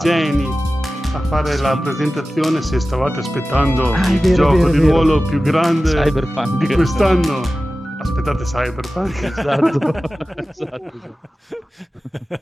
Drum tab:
HH |x-----------x---x---x---x---x---x---x-----------x-----------------------x-----------o-----------|x-----------x-----------x-----------x-----------x-----------x-----------x-----------------------|x-----------x-----------x-----------x-----------x-----------------------x--x--x--x--o-----------|x-----------x-----------x-----------x-----------x-----------x-----------x-----------------------|
CP |------------------------------------------------x-----------x-----------------------------------|------------------------------------------------x-----------------------------------------------|------------------------------------------------x-----------x-----------------------------------|------------------------------------------------x-----------------------------------------------|
SD |------------------------------------------------------r-----------------------------------------|------------------------------r-----------------------r-----------------------------------------|------------------------------r-----------------------r-----------------------------------------|------------------------------------------------------r-----------------------------------------|
BD |------------------o-----------------------------------------o-----------o-----o-----------------|------------------------------------------------------------o-----------------------------------|------------------o-----------------------------------------o-----------o-----o-----------------|o-----------------o-----------------------------------------o-----------------------------------|

HH |x-----------x---x---x---x---x---x---x-----------x-----------------------------------------------|x-----------x-----------x-----------x-----------x-----------x-----------x-----------------------|x-----------x-----------x-----------x-----------x-----------------------x--x--x--x--x-----------|
CP |------------------------------------------------x-----------x-----------------------------------|------------------------------------------------x-----------------------------------------------|------------------------------------------------x-----------x-----x-----------------------------|
SD |------------------------------------------------------r-----------------------------------------|------------------------------------------------------------------------------------------------|------------------------------------------------------------------------------------------------|
BD |------------------o-----------------------------------------o-----------------------------------|o-----------------o-----------------------------------------o-----------------------------------|------------------o-----------------------------------------o-----------o-----o-----------------|